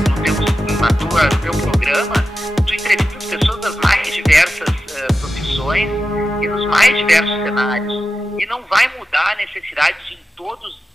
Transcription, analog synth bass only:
X:1
M:4/4
L:1/16
Q:1/4=143
K:F#mix
V:1 name="Analog synth bass" clef=bass
z G,,, G,,, G,,, z G,,, G,,, G,,, z G,,, F,,, G,,, z G,,, G,,, G,,, | z16 | z16 | z16 |
z16 |]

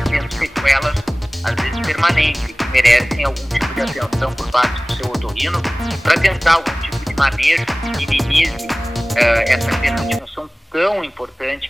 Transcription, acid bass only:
X:1
M:4/4
L:1/16
Q:"Swing 16ths" 1/4=118
K:Bbm
V:1 name="Acid bass" clef=bass
B,, B,, B,,, z3 B,, A,, z A,, z B,, z B, B,, A,, | B,, B,, B,,, z3 B,, A,, z A,, z B,, z B, B,, A,, | B,, B,, B,,, z3 B,, A,, z A,, z B,, z B, B,, A,, | B,, B,, B,,, z3 B,, A,, z A,, z B,, z B, B,, A,, |
B,, B,, B,,, z3 B,, A,, z A,, z B,, z B, B,, A,, |]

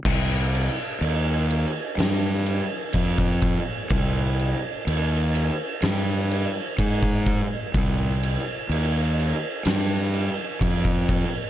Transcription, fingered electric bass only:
X:1
M:4/4
L:1/8
Q:1/4=63
K:Cm
V:1 name="Fingered electric bass" clef=bass
C,,2 E,,2 G,,2 F,,2 | C,,2 E,,2 G,,2 A,,2 | C,,2 E,,2 G,,2 F,,2 |]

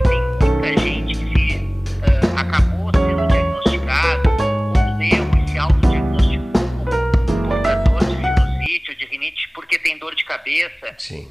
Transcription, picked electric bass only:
X:1
M:4/4
L:1/16
Q:"Swing 16ths" 1/4=83
K:Emix
V:1 name="Picked electric bass" clef=bass
B,,,3 z A,,,4 F,,,4 ^E,,4 | E,,3 z C,,4 G,,4 D,,4 | C,,3 z B,,,4 F,,,4 =C,,4 |]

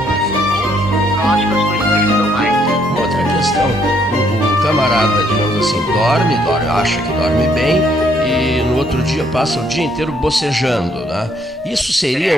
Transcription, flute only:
X:1
M:4/4
L:1/16
Q:1/4=102
K:Eb
V:1 name="Flute"
b2 d'2 c'2 b2 a2 c'2 f'2 e'2 | a2 c'2 b2 a2 g2 b2 c'2 d'2 | c'2 e'2 d'2 c'2 b2 a2 g2 f2 | e12- e2 z g |
[K:Bb] f2 b2 a2 g2 f2 e2 d2 e2 |]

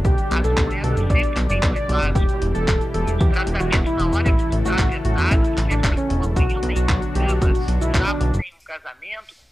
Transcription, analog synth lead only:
X:1
M:4/4
L:1/16
Q:1/4=114
K:Edor
V:1 name="Analog synth lead"
G2 z A2 z A z d2 z d z d2 z | G2 z A2 z A z G2 z F z E2 z | E2 z F2 z F z E2 z D z C2 z | F2 z F2 z G z F2 z E z D2 z |]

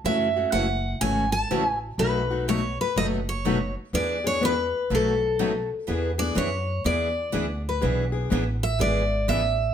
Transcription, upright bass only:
X:1
M:4/4
L:1/8
Q:"Swing" 1/4=123
K:Emix
V:1 name="Upright bass" clef=bass
F,,2 F,,,2 G,,,2 A,,,2 | B,,,4 F,,,4 | E,,4 B,,,4 | E,,2 F,,2 E,,2 D,,2 |
B,,,2 A,,,2 G,,,2 A,,,2 |]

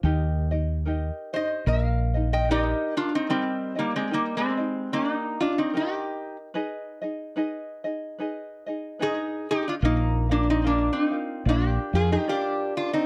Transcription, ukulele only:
X:1
M:4/4
L:1/8
Q:"Swing" 1/4=74
K:Eb
V:1 name="Ukulele"
[EGBe] [EGe] [EGBe] [EGe]2 [EGe] [EGBe]2 | [EGBe] [EGe] [EGBe] [EGe] [EGBe] [EGe] [EGBe]2 | [EA_ce] [EAe] [EAce] [EAe] [EAce] [EAe] [EAce]2 | [FBef] [FBf] [FBef] [FBf] [FBdf] [FBf] [FBdf]2 |]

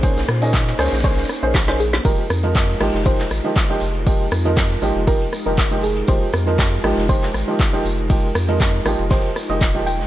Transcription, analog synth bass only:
X:1
M:4/4
L:1/16
Q:"Swing 16ths" 1/4=119
K:Fm
V:1 name="Analog synth bass" clef=bass
B,,, B,,, B,,4 D,, B,,,3 z B,,,4- B,,, | F,,, z F,,4 A,,, F,,,3 A,,, z3 F,,,2- | F,,, F,,, F,,4 A,,, F,,,3 z F,,,4- F,,, | F,,, z F,,4 A,,, F,,,3 A,,, z3 F,,,2- |
F,,, F,,, F,,4 A,,, F,,,3 z F,,, E,,,3 F,,, |]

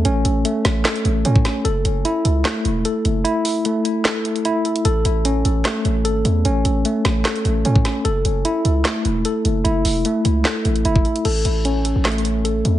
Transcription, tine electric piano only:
X:1
M:4/4
L:1/8
Q:1/4=150
K:A
V:1 name="Tine electric piano"
[A,CA]2 A,2 A2 C2 | A2 E2 A,2 A2 | E2 A,2 A2 E2 | A2 C2 A,2 A2 |
C2 A,2 A2 C2 | A2 E2 A,2 A2 | E2 A,2 A2 E2 | A2 C2 A,2 A2 |]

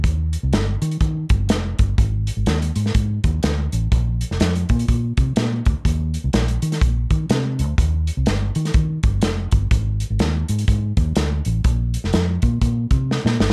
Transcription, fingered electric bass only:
X:1
M:4/4
L:1/16
Q:"Swing" 1/4=124
K:Cm
V:1 name="Fingered electric bass" clef=bass
E,,3 C,, G,,,2 E,2 E,2 G,,,2 F,,,2 G,,,2 | A,,,3 A,,, E,,2 A,,2 A,,2 E,,2 D,,2 =A,,,2 | B,,,3 F,,, F,,2 B,,2 B,,2 C,2 B,,2 D,, z | E,,3 C,, B,,,2 E,2 B,,,2 E,2 C,2 D,,2 |
E,,3 C,, G,,,2 E,2 E,2 G,,,2 F,,,2 G,,,2 | A,,,3 A,,, E,,2 A,,2 A,,2 E,,2 D,,2 =A,,,2 | B,,,3 F,,, F,,2 B,,2 B,,2 C,3 B,, G,,,2 |]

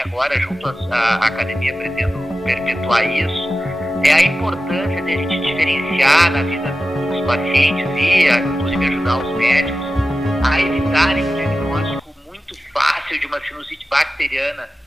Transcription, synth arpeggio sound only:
X:1
M:4/4
L:1/16
Q:1/4=100
K:F#dor
V:1 name="Synth arpeggio sound" clef=bass
F,, z F,, F, C, F,, z F, C, F,, F,, z C, F,, C, F, | F,, z F,, F, C, F,, z F, C, F,, F,, z C, F,, C, F, | F,, z F,, F, C, F,, z F, C, F,, F,, z C, F,, C, F, | F,, z F,, F, C, F,, z F, C, F,, F, z F,, C A,, F, |
C,, z C,, C, G,, C,, z C, G,, C,, C,, z G,, C,, G,, C, |]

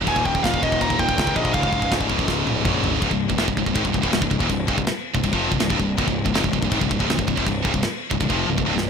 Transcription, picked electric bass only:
X:1
M:4/4
L:1/16
Q:1/4=162
K:Cphr
V:1 name="Picked electric bass" clef=bass
E,,,2 E,,,2 E,,,2 E,,,2 E,,,2 E,,,2 D,,2 B,,,2 | D,,,2 D,,,2 D,,,2 D,,,2 D,,,2 D,,,2 B,,,2 A,,,2 | C,,, C,,,2 C,,, F,,, C,,, C,,, C,,, A,,, C,,, C,,, C,,, C,,, C,,, C,,, E,,, | C,,,2 C,,, C,,, z3 C,,, C,,, F,,,2 C,,, C,,, C,,, C,,,2 |
C,,, C,,,2 C,,, F,,, C,,, C,,, C,,, A,,, C,,, C,,, C,,, C,,, C,,, C,,, E,,, | C,,,2 C,,, C,,, z3 C,,, C,,, F,,,2 C,,, C,,, C,,, C,,,2 |]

